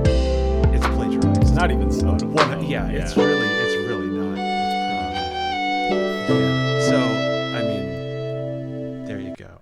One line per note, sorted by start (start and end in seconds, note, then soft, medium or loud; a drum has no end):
0.05 0.98 C2 loud
0.05 3.14 E3 medium
0.05 3.14 A3 medium
0.05 3.14 C4 medium
0.05 3.14 G4 medium
0.05 1.83 C5 medium
0.05 kick loud
0.05 closed hi-hat medium
0.05 crash loud
0.64 kick loud
0.64 cross-stick medium
0.83 clap loud
0.83 closed hi-hat medium
1.22 1.37 G2 medium
1.22 3.13 E3 medium
1.22 3.13 A3 medium
1.22 3.13 D4 medium
1.22 closed hi-hat medium
1.35 closed hi-hat medium
1.42 1.57 C3 loud
1.42 kick medium
1.48 closed hi-hat medium
1.60 1.92 C2 medium
1.60 closed hi-hat medium
2.00 2.15 E2 medium
2.00 closed hi-hat medium
2.19 closed hi-hat medium
2.38 clap loud
2.38 closed hi-hat medium
2.78 3.08 F#1 loud
3.17 4.34 G3 loud
3.17 4.34 D4 loud
3.17 4.34 F#4 medium
3.17 4.35 A4 medium
3.17 4.35 B4 loud
3.17 3.91 D5 loud
4.35 5.08 F#5 loud
5.13 5.31 G5 loud
5.32 5.53 G5 loud
5.52 5.93 F#5 loud
5.89 6.19 G3 medium
5.89 6.19 D4 medium
5.89 6.19 F#4 medium
5.89 6.19 A4 medium
5.89 6.20 D5 medium
5.89 8.24 E5 loud
6.28 6.72 C3 loud
6.28 6.72 C4 loud
6.28 6.73 E4 loud
6.28 6.73 A4 medium
6.28 6.73 D5 loud
6.87 8.04 C3 loud
6.87 8.04 C4 medium
6.87 8.05 E4 medium
6.87 8.05 A4 medium
6.87 8.05 E5 loud